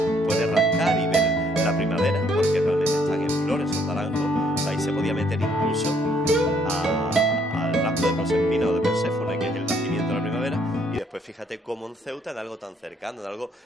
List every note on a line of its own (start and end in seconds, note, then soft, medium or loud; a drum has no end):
0.00 0.28 E2 medium
0.00 0.70 E3 medium
0.00 0.71 C#4 medium
0.00 1.35 E4 medium
0.00 0.29 A4 medium
0.07 0.49 A3 medium
0.28 1.14 A2 medium
0.28 0.56 C#5 loud
0.28 tambourine medium
0.51 0.92 A3 medium
0.56 0.86 E5 loud
0.72 1.55 E3 medium
0.72 1.14 C#4 medium
0.72 tambourine soft
0.87 1.13 F#5 medium
0.93 1.78 A3 medium
1.14 1.94 E2 medium
1.14 1.95 C#4 medium
1.14 1.56 E5 medium
1.14 tambourine medium
1.37 2.00 E4 medium
1.56 1.94 E3 medium
1.56 2.00 C#5 medium
1.56 tambourine medium
1.79 1.94 A3 medium
1.98 3.69 G2 medium
1.98 2.28 B4 medium
2.22 2.64 B3 medium
2.29 3.09 A4 medium
2.42 2.84 D3 medium
2.42 2.85 D4 medium
2.42 tambourine medium
2.65 3.49 B3 medium
2.86 3.27 D3 medium
2.86 4.13 D4 medium
2.86 tambourine medium
3.07 4.76 G4 medium
3.28 4.12 D3 medium
3.28 tambourine medium
3.50 3.92 B3 medium
3.70 4.98 G2 medium
3.70 tambourine medium
3.93 4.34 B3 medium
4.13 4.55 D3 medium
4.13 4.56 D4 medium
4.13 tambourine soft
4.36 5.36 B3 medium
4.56 5.36 D3 medium
4.56 5.37 D4 medium
4.56 tambourine medium
4.78 5.36 G4 medium
4.99 5.19 F#2 medium
5.19 5.41 G2 medium
5.41 5.84 A2 medium
5.41 5.83 D3 medium
5.41 5.61 A3 medium
5.41 5.83 D4 medium
5.41 6.45 E4 medium
5.62 6.04 A3 medium
5.84 6.67 D3 medium
5.84 6.24 D4 medium
5.84 tambourine medium
6.05 6.87 A3 medium
6.24 7.06 E2 medium
6.24 7.06 D4 medium
6.24 tambourine medium
6.28 6.86 B4 medium
6.47 8.17 E4 medium
6.68 7.11 D3 medium
6.68 tambourine medium
6.84 7.13 C#5 medium
6.88 7.06 A3 medium
7.10 7.96 A2 medium
7.10 tambourine medium
7.16 7.72 E5 loud
7.32 7.74 B3 medium
7.53 8.38 E3 medium
7.53 7.96 C#4 medium
7.74 8.61 B3 medium
7.74 7.98 C#5 medium
7.96 8.77 E2 medium
7.96 8.77 C#4 medium
7.96 tambourine medium
8.02 8.09 B4 medium
8.18 9.26 E4 medium
8.30 8.81 A4 medium
8.39 8.77 E3 medium
8.62 8.78 B3 medium
8.83 10.52 A2 medium
8.83 9.40 B4 loud
9.04 9.69 B3 medium
9.27 10.95 E4 medium
9.41 9.48 G4 medium
9.48 10.32 C#4 medium
9.68 10.11 B3 medium
9.68 9.99 F#4 medium
9.68 tambourine loud
9.89 10.98 E3 medium
9.99 10.98 E4 medium
10.12 10.73 B3 medium
10.32 10.98 C#4 medium
10.53 10.98 A2 medium
10.74 10.98 B3 medium
10.95 10.98 F#4 medium